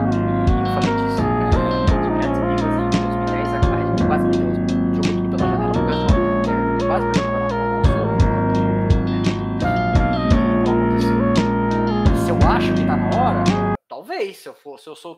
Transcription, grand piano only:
0.00 1.18 G#1 medium
1.18 1.50 A#1 medium
1.52 1.84 B1 medium
1.88 3.59 A#1 loud
3.63 3.95 A1 medium
4.00 5.40 G#1 medium
5.40 5.71 A#1 medium
5.75 6.06 B1 medium
6.09 7.81 A#1 medium
7.85 8.16 A1 medium
8.20 9.56 G#1 loud
9.62 9.92 A#1 medium
9.95 10.27 B1 medium
10.31 12.02 A#1 loud
12.06 12.37 A1 medium
12.42 13.75 G#1 loud

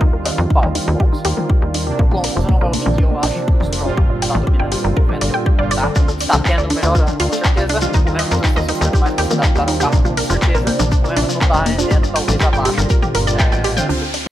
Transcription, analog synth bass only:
0.01 0.31 D#2 medium
0.38 0.46 F2 loud
0.63 0.79 D#2 loud
0.88 0.96 D#2 medium
1.25 1.33 D#2 medium
1.62 1.92 D#2 medium
1.99 2.30 A#1 loud
2.36 2.45 F1 medium
2.61 2.78 A#1 medium
2.86 3.16 A#1 medium
3.23 3.31 A#1 medium
3.60 3.91 F1 medium
3.97 4.28 G1 medium
4.35 4.43 A1 medium
4.59 4.76 G1 loud
4.84 4.92 G1 medium
5.21 5.30 G1 medium
5.59 5.89 G1 medium
5.96 6.26 D2 loud
6.33 6.41 C2 medium
6.58 6.74 D2 medium
6.83 7.13 D2 loud
7.20 7.28 D2 medium
7.57 7.87 C2 loud
7.94 8.25 D#2 medium
8.31 8.40 F2 loud
8.56 8.73 D#2 loud
8.81 8.89 D#2 medium
9.18 9.26 D#2 medium
9.55 9.86 D#2 medium
9.93 10.23 A#1 loud
10.30 10.38 F1 medium
10.55 10.71 A#1 medium
10.79 11.10 A#1 loud
11.16 11.25 A#1 medium
11.54 11.84 F1 loud
11.91 12.21 G1 loud
12.28 12.36 A1 loud
12.53 12.69 G1 loud
12.78 12.86 G1 medium
13.15 13.45 G1 medium
13.52 13.83 A1 loud
13.89 14.27 D2 medium

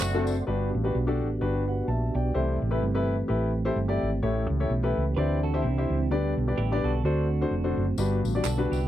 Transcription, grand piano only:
0.14 0.33 A3 medium
0.14 0.33 C4 medium
0.14 0.33 D4 medium
0.14 0.33 F#4 medium
0.14 0.33 A4 loud
0.47 1.17 G2 medium
0.47 0.68 D4 medium
0.47 0.68 F#4 medium
0.47 0.68 G4 medium
0.47 0.68 B4 medium
0.84 0.95 D4 medium
0.84 0.95 F#4 medium
0.84 0.95 G4 medium
0.84 0.95 B4 medium
1.07 1.26 D4 medium
1.07 1.27 F#4 medium
1.07 1.27 G4 medium
1.07 1.27 A4 medium
1.41 1.62 D4 medium
1.41 1.62 F#4 medium
1.41 1.62 G4 medium
1.41 1.62 B4 medium
1.68 1.87 B4 medium
1.68 1.87 F#5 medium
1.88 2.14 E5 medium
1.88 2.13 A5 medium
2.14 2.60 D5 medium
2.14 2.59 G5 medium
2.34 3.05 C3 medium
2.34 2.55 E4 medium
2.34 2.56 G4 medium
2.34 2.56 A4 medium
2.34 2.56 C5 medium
2.71 2.82 E4 medium
2.71 2.82 G4 medium
2.71 2.82 A4 medium
2.71 2.82 B4 medium
2.95 3.14 E4 medium
2.95 3.14 G4 medium
2.95 3.14 A4 medium
2.95 3.14 B4 loud
3.28 3.49 E4 medium
3.28 3.49 G4 medium
3.28 3.50 A4 medium
3.28 3.50 B4 medium
3.65 3.76 E4 medium
3.65 3.76 G4 medium
3.65 3.76 A4 medium
3.65 3.76 C5 medium
3.88 4.08 E4 medium
3.88 4.08 G4 medium
3.88 4.08 A4 medium
3.88 4.08 D5 medium
4.22 4.93 A2 medium
4.22 4.43 E4 medium
4.22 4.43 G4 medium
4.22 4.44 A4 medium
4.22 4.43 C#5 medium
4.60 4.70 E4 medium
4.60 4.70 G4 medium
4.60 4.71 A4 medium
4.60 4.71 C#5 medium
4.83 5.02 E4 medium
4.83 5.02 G4 medium
4.83 5.02 A4 medium
4.83 5.02 B4 medium
5.18 5.87 D3 medium
5.18 5.38 E4 medium
5.18 5.38 G4 medium
5.18 5.38 C5 medium
5.18 5.38 D5 medium
5.54 5.64 E4 medium
5.54 5.64 G4 medium
5.54 5.64 C5 medium
5.54 5.64 E5 medium
5.77 5.96 E4 medium
5.77 5.96 G4 medium
5.77 5.96 C5 medium
5.77 5.96 E5 medium
6.11 6.80 D3 medium
6.11 6.31 D4 medium
6.11 6.32 G4 medium
6.11 6.31 B4 medium
6.11 6.32 D5 medium
6.48 6.58 D4 medium
6.48 6.58 G4 medium
6.48 6.58 B4 medium
6.48 6.58 D5 medium
6.72 6.90 D4 medium
6.72 6.90 G4 medium
6.72 6.90 B4 medium
6.72 6.90 D5 medium
7.05 7.74 D3 medium
7.05 7.25 D4 medium
7.05 7.25 F#4 medium
7.05 7.25 A4 medium
7.05 7.25 C5 medium
7.41 7.52 D4 medium
7.41 7.52 F#4 medium
7.41 7.52 A4 medium
7.41 7.52 C5 medium
7.64 7.83 D4 medium
7.64 7.83 F#4 medium
7.64 7.83 A4 medium
7.64 7.83 C5 medium
7.98 8.68 G2 medium
7.98 8.19 D4 medium
7.98 8.19 F#4 medium
7.98 8.19 G4 medium
7.98 8.19 B4 medium
8.35 8.46 D4 medium
8.35 8.46 F#4 medium
8.35 8.45 G4 medium
8.35 8.46 D5 medium
8.58 8.77 D4 medium
8.58 8.77 F#4 medium
8.58 8.77 G4 medium
8.58 8.77 B4 medium

